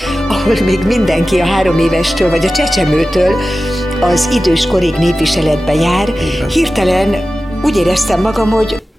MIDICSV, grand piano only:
0, 0, Header, 1, 2, 480
1, 0, Start_track
1, 0, Tempo, 802139
1, 37, Time_signature, 4, 2, 24, 8
1, 1476, Tempo, 821918
1, 2916, Tempo, 860832
1, 5066, End_track
2, 0, Start_track
2, 0, Title_t, "Grand piano"
2, 0, Program_c, 0, 0
2, 0, Control_c, 0, 64, 127
2, 39, Note_on_c, 0, 86, 81
2, 45, Note_on_c, 0, 42, 55
2, 47, Control_c, 0, 64, 0
2, 157, Control_c, 0, 64, 127
2, 523, Note_on_c, 0, 60, 51
2, 975, Note_off_c, 0, 86, 0
2, 1001, Note_on_c, 0, 62, 47
2, 1002, Note_on_c, 0, 84, 69
2, 1004, Note_on_c, 0, 69, 49
2, 1288, Note_off_c, 0, 60, 0
2, 1692, Note_off_c, 0, 84, 0
2, 1931, Note_off_c, 0, 62, 0
2, 1932, Note_off_c, 0, 69, 0
2, 1933, Note_off_c, 0, 42, 0
2, 1951, Note_on_c, 0, 83, 81
2, 1952, Note_on_c, 0, 43, 57
2, 1962, Control_c, 0, 64, 0
2, 2053, Control_c, 0, 64, 127
2, 2410, Note_off_c, 0, 83, 0
2, 2435, Note_on_c, 0, 81, 73
2, 2436, Note_on_c, 0, 59, 44
2, 2893, Note_off_c, 0, 81, 0
2, 2915, Note_on_c, 0, 62, 41
2, 2916, Note_on_c, 0, 67, 42
2, 2919, Note_on_c, 0, 79, 64
2, 3197, Note_off_c, 0, 59, 0
2, 3365, Note_off_c, 0, 79, 0
2, 3383, Note_on_c, 0, 76, 62
2, 3843, Note_off_c, 0, 76, 0
2, 3844, Note_off_c, 0, 43, 0
2, 3844, Note_off_c, 0, 62, 0
2, 3845, Note_off_c, 0, 67, 0
2, 3867, Note_on_c, 0, 42, 42
2, 3872, Note_on_c, 0, 78, 48
2, 3879, Control_c, 0, 64, 0
2, 3965, Control_c, 0, 64, 127
2, 4346, Note_on_c, 0, 57, 33
2, 4840, Note_on_c, 0, 62, 33
2, 4841, Note_on_c, 0, 69, 35
2, 5066, Note_off_c, 0, 42, 0
2, 5066, Note_off_c, 0, 57, 0
2, 5066, Note_off_c, 0, 62, 0
2, 5066, Note_off_c, 0, 69, 0
2, 5066, Note_off_c, 0, 78, 0
2, 5066, End_track
0, 0, End_of_file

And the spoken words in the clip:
ahol még mindenki a három évestől, vagy a csecsemőtől az idős korig népviseletbe jár. Igen. Hirtelen úgy éreztem magam, hogy